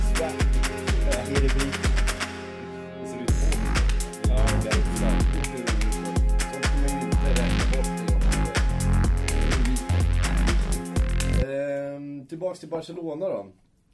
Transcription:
Already playing: string section F2 C3 G#3
0.06 shaker
0.16 snare, clap, closed hi-hat, open hi-hat, shaker
0.29 closed hi-hat, shaker
0.40 kick, clap, closed hi-hat, shaker
0.53 snare, closed hi-hat, shaker
0.64 clap, closed hi-hat, open hi-hat, shaker
0.78 shaker
0.88 kick, snare, clap, closed hi-hat, shaker
1.01 closed hi-hat, shaker
1.12 clap, closed hi-hat, open hi-hat, shaker
1.25 closed hi-hat, shaker
1.36 kick, clap, closed hi-hat, shaker
1.49 clap, closed hi-hat, shaker
1.60 clap, closed hi-hat, open hi-hat, shaker
1.73 clap, closed hi-hat, shaker
1.84 kick, snare, clap, closed hi-hat, shaker
1.97 clap, shaker
2.08 snare, clap, closed hi-hat, open hi-hat, shaker
2.21 snare, clap, closed hi-hat, shaker
3.28 detuned saw bass F1, string section F3 C4 G#4, kick, closed hi-hat, crash, shaker
3.41 closed hi-hat, shaker
3.52 detuned saw bass F1, finger snap, closed hi-hat, open hi-hat, shaker
3.65 detuned saw bass G#1, closed hi-hat, shaker
3.76 kick, snare, clap, closed hi-hat, shaker
3.89 finger snap, closed hi-hat, shaker
4.00 snare, closed hi-hat, open hi-hat, shaker
4.13 closed hi-hat, shaker
4.24 kick, closed hi-hat, shaker
4.37 detuned saw bass G#1, snare, closed hi-hat, shaker
4.48 clap, closed hi-hat, open hi-hat, shaker
4.61 closed hi-hat, shaker
4.72 kick, snare, clap, closed hi-hat, shaker
4.85 detuned saw bass F1, closed hi-hat, shaker
4.96 closed hi-hat, open hi-hat, shaker
5.09 closed hi-hat, shaker
5.20 detuned saw bass F1, kick, closed hi-hat, shaker
5.33 closed hi-hat, shaker
5.44 finger snap, closed hi-hat, open hi-hat, shaker
5.57 closed hi-hat, shaker
5.68 kick, snare, clap, closed hi-hat, shaker
5.81 finger snap, closed hi-hat, shaker
5.92 snare, closed hi-hat, open hi-hat, shaker
6.05 snare, closed hi-hat, shaker
6.16 kick, closed hi-hat, shaker
6.29 closed hi-hat, shaker
6.40 clap, closed hi-hat, open hi-hat, shaker
6.53 closed hi-hat, shaker
6.64 kick, snare, clap, closed hi-hat, shaker
6.77 snare, closed hi-hat, shaker
6.88 closed hi-hat, open hi-hat, shaker
7.01 closed hi-hat, shaker
7.12 detuned saw bass F1, kick, closed hi-hat, shaker
7.25 closed hi-hat, shaker
7.36 detuned saw bass F1, finger snap, closed hi-hat, open hi-hat, shaker
7.49 detuned saw bass G#1, closed hi-hat, shaker
7.60 kick, snare, clap, closed hi-hat, shaker
7.73 finger snap, closed hi-hat, shaker
7.84 snare, closed hi-hat, open hi-hat, shaker
7.97 closed hi-hat, shaker
8.08 kick, closed hi-hat, shaker
8.21 detuned saw bass G#1, snare, closed hi-hat, shaker
8.32 clap, closed hi-hat, open hi-hat, shaker
8.45 closed hi-hat, shaker
8.56 kick, snare, clap, closed hi-hat, shaker
8.69 detuned saw bass F1, closed hi-hat, shaker
8.80 closed hi-hat, open hi-hat, shaker
8.93 closed hi-hat, shaker
9.04 detuned saw bass F1, kick, closed hi-hat, shaker
9.17 closed hi-hat, shaker
9.28 detuned saw bass D#1, finger snap, closed hi-hat, open hi-hat, shaker
9.41 closed hi-hat, shaker
9.52 kick, snare, clap, closed hi-hat, shaker
9.65 finger snap, closed hi-hat, shaker
9.76 snare, closed hi-hat, open hi-hat, shaker
9.89 detuned saw bass F2, snare, closed hi-hat, shaker
10.00 kick, closed hi-hat, shaker
10.13 closed hi-hat, shaker
10.24 detuned saw bass G1, clap, closed hi-hat, open hi-hat, shaker
10.37 closed hi-hat, shaker
10.48 kick, snare, clap, closed hi-hat, shaker
10.61 snare, closed hi-hat, shaker
10.72 closed hi-hat, open hi-hat, shaker
10.85 closed hi-hat, shaker
10.96 detuned saw bass F1, string section C5, kick, closed hi-hat, shaker
11.09 closed hi-hat, shaker
11.20 detuned saw bass F1, finger snap, closed hi-hat, open hi-hat, ride, shaker
11.33 detuned saw bass G#1, closed hi-hat, shaker

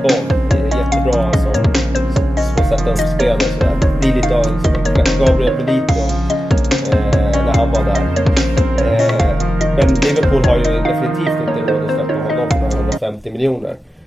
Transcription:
Already playing: felt piano C#3 F3 A#3
0.09 felt piano C#3, synth pluck C5, finger snap, snare, closed hi-hat
0.30 808-style bass A#1, felt piano C4, synth pluck C5, kick
0.51 808-style bass A#1, felt piano C#3, synth pluck C#5, kick, closed hi-hat
0.71 felt piano C#4, synth pluck D#5, closed hi-hat
0.92 felt piano C#3, synth pluck F5, closed hi-hat
1.13 felt piano F3, closed hi-hat
1.33 808-style bass A#1, felt piano C#3, synth pluck D#5, kick, closed hi-hat
1.54 808-style bass A#2, felt piano A#3, synth pluck C#5, closed hi-hat
1.64 808-style bass A#1, kick
1.75 felt piano C#3, synth pluck C5, finger snap, snare, closed hi-hat
1.95 felt piano C4, synth pluck C5, closed hi-hat
2.16 808-style bass A#1, felt piano C#3, synth pluck C#5, kick, closed hi-hat
2.37 felt piano C#4, synth pluck D#5, open hi-hat
2.57 808-style bass F1, felt piano D#3, synth pluck F5, kick, closed hi-hat
2.78 felt piano F3, closed hi-hat
2.99 felt piano D#3, synth pluck D#5, closed hi-hat
3.19 felt piano A#3, synth pluck C#5, closed hi-hat
3.40 felt piano D#3, synth pluck C5, finger snap, snare, closed hi-hat
3.61 808-style bass F1, felt piano C4, synth pluck C5, kick
3.82 808-style bass F1, felt piano D#3, synth pluck C#5, kick, closed hi-hat
4.02 felt piano D#4, synth pluck D#5, closed hi-hat
4.23 felt piano D#3, synth pluck F5, closed hi-hat
4.44 felt piano F3, closed hi-hat
4.64 808-style bass F1, felt piano D#3, synth pluck D#5, kick, closed hi-hat
4.75 cross-stick
4.85 808-style bass F#1, felt piano A#3, synth pluck C#5, closed hi-hat
4.95 808-style bass F1, kick
5.06 felt piano D#3, synth pluck C5, finger snap, snare, closed hi-hat
5.27 808-style bass F1, felt piano C4, synth pluck C5, kick, closed hi-hat
5.47 felt piano D#3, synth pluck C#5
5.68 felt piano D#4, synth pluck D#5
5.89 808-style bass A#1, analog synth pad C#3 A#4 C5, felt piano C#3, synth pluck F5, kick, closed hi-hat, crash
6.09 felt piano F3, closed hi-hat
6.30 felt piano C#3, synth pluck D#5, closed hi-hat
6.51 808-style bass A#1, felt piano A#3, synth pluck C#5, kick, closed hi-hat
6.58 closed hi-hat
6.64 closed hi-hat
6.71 felt piano C#3, synth pluck C5, finger snap, snare, closed hi-hat
6.78 closed hi-hat
6.85 closed hi-hat
6.92 808-style bass A#1, felt piano C4, synth pluck C5, kick
7.13 808-style bass A#1, felt piano C#3, synth pluck C#5, kick, closed hi-hat
7.33 felt piano C#4, synth pluck D#5, closed hi-hat
7.54 808-style bass A#1, felt piano C#3, synth pluck F5, kick, closed hi-hat
7.75 felt piano F3, closed hi-hat
7.95 felt piano C#3, synth pluck D#5, closed hi-hat
8.06 808-style bass F2
8.16 felt piano A#3, synth pluck C#5, closed hi-hat
8.26 808-style bass A#1, kick
8.37 felt piano C#3, synth pluck C5, finger snap, snare, closed hi-hat
8.57 808-style bass A#1, felt piano C4, synth pluck C5, kick, closed hi-hat
8.78 felt piano C#3, synth pluck C#5, closed hi-hat
8.89 808-style bass A#2
8.99 felt piano C#4, synth pluck D#5, open hi-hat
9.09 cross-stick
9.19 808-style bass F1, felt piano D#3, analog synth pad F3 D#4, synth pluck F5, kick, closed hi-hat
9.40 felt piano F3, closed hi-hat
9.61 felt piano D#3, synth pluck D#5, closed hi-hat
9.81 808-style bass F1, felt piano A#3, synth pluck C#5, kick, closed hi-hat
9.89 closed hi-hat
9.95 closed hi-hat
10.02 felt piano D#3, synth pluck C5, finger snap, snare, closed hi-hat
10.09 closed hi-hat
10.16 closed hi-hat
10.23 808-style bass F1, felt piano C4, synth pluck C5, kick
10.44 808-style bass F1, felt piano D#3, synth pluck C#5, kick, closed hi-hat
10.64 felt piano D#4, synth pluck D#5, closed hi-hat
10.85 felt piano D#3, synth pluck F5
11.06 felt piano F3
11.27 felt piano D#3, synth pluck D#5
11.47 felt piano A#3, synth pluck C#5
11.68 felt piano D#3, synth pluck C5
11.89 felt piano C4, synth pluck C5
12.09 felt piano D#3, synth pluck C#5
12.30 felt piano D#4, synth pluck D#5
12.51 808-style bass A#1, analog synth pad C#3 C5, felt piano C#3, synth pluck F5, kick, closed hi-hat
12.71 felt piano F3, closed hi-hat
12.92 felt piano C#3, synth pluck D#5, closed hi-hat

